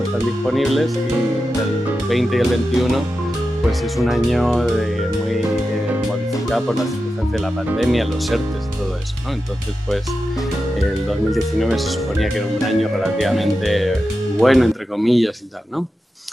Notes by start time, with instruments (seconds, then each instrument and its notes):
Already playing: tonewheel organ G2
0.05 tonewheel organ G#4, ride
0.20 tonewheel organ G#2 F4, kick, ride
0.51 tonewheel organ G#2 F4
0.65 tonewheel organ A#2, kick, snare, hi-hat pedal, ride
0.94 tonewheel organ C5, ride
1.09 tonewheel organ C3, hollow-body jazz guitar E3 A#3 C#4, kick, ride
1.54 tonewheel organ G#2 A#4, kick, snare, hi-hat pedal, ride
1.85 hollow-body jazz guitar E3 A#3 C#4, tonewheel organ G#4
1.99 tonewheel organ G2 G4, kick, ride
2.30 tonewheel organ G4
2.44 tonewheel organ E2, kick, snare, hi-hat pedal, ride
2.74 snare, ride
2.89 tonewheel organ F2 D#4, hollow-body jazz guitar D#3 G#3 C4, kick, ride
3.19 tonewheel organ F4
3.34 tonewheel organ D#2 G#4, kick, hi-hat pedal, ride
3.64 hollow-body jazz guitar D#3 G#3 C4, tonewheel organ A#4, kick, crash
3.79 tonewheel organ C#2
3.94 snare
4.09 tonewheel organ G#4, snare
4.24 tonewheel organ D#2, kick, hi-hat pedal, ride
4.53 tonewheel organ F4, ride
4.68 tonewheel organ F2 G#4, kick, ride
4.99 tonewheel organ A#4
5.13 tonewheel organ G2, kick, hi-hat pedal, ride
5.43 hollow-body jazz guitar D#3 G#3 C4, tonewheel organ C5, snare, ride
5.58 tonewheel organ G#2, kick, ride
5.87 hollow-body jazz guitar D#3 G#3 C4
6.03 tonewheel organ A#2, kick, hi-hat pedal, ride
6.33 tonewheel organ G#4, snare, ride
6.45 tonewheel organ C3 F4 G#4, kick, ride
6.76 tonewheel organ F4, snare, ride
6.92 tonewheel organ G#2, hi-hat pedal
7.22 tonewheel organ D#4, kick
7.38 tonewheel organ F2, kick, ride
7.66 tonewheel organ F2, hollow-body jazz guitar D#3 G#3 C4
7.82 tonewheel organ D#2, kick, hi-hat pedal, ride
8.12 ride
8.27 tonewheel organ C2, hollow-body jazz guitar D#3 G#3 C4, kick, ride
8.72 tonewheel organ G#1, kick, hi-hat pedal, ride
9.02 ride
9.17 tonewheel organ A#1, kick, ride
9.46 ride
9.62 tonewheel organ G#1, kick, hi-hat pedal, ride
9.91 ride
10.07 tonewheel organ A#1 F4, kick, ride
10.36 tonewheel organ G#4, snare
10.51 tonewheel organ C2 A#4, hollow-body jazz guitar F3 G#3 C#4, kick, snare, hi-hat pedal, ride
10.81 tonewheel organ B4, kick, ride
10.96 tonewheel organ C#2, kick, ride
11.17 tonewheel organ G#4
11.27 tonewheel organ A#4
11.41 tonewheel organ D#2, kick, hi-hat pedal, ride
11.71 hollow-body jazz guitar F3 G#3 C#4, tonewheel organ G#4, ride
11.86 tonewheel organ F2 A#4, kick, snare, ride
12.01 tonewheel organ C#2
12.15 tonewheel organ A#1 C5, kick, ride
12.30 tonewheel organ A#2, kick, hi-hat pedal, ride
12.60 tonewheel organ A#2 C#5, snare, ride
12.75 tonewheel organ G#2
13.05 tonewheel organ G#2, hollow-body jazz guitar F3 C#4, ride
13.20 tonewheel organ G2, kick, hi-hat pedal, ride
13.50 tonewheel organ A#4, ride
13.65 tonewheel organ F2, kick, ride
13.95 tonewheel organ F2 G#4, kick, ride
14.10 tonewheel organ G#2, kick, hi-hat pedal, ride
14.39 tonewheel organ F4, ride
14.54 tonewheel organ F2, kick, ride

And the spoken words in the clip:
están disponibles y del 20 y el 21 pues es un año muy eh, modificado por las circunstancias de la pandemia, los ERTES y todo eso, ¿no? Entonces, pues el 2019 se suponía que era un año relativamente bueno, entre comillas y tal, ¿no?